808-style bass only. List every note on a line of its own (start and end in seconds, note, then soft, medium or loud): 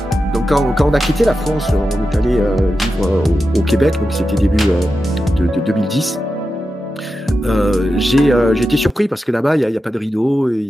0.12 0.77 E1 loud
0.79 1.65 E1 loud
1.69 2.12 E1 loud
2.14 2.57 E1 loud
2.58 3.05 E1 loud
3.03 3.25 E2 loud
3.26 4.33 D2 loud
4.37 5.23 D2 loud
5.27 5.48 D2 loud
7.29 8.81 G1 loud
8.85 8.90 G1 loud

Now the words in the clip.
Donc, quand, quand, on a quitté la France, on est allé euh, vivre au, Québec. Donc, c'était début euh, de 2010. Euh, j'ai euh, été surpris parce que là-bas, il n'y a, pas de rideau, il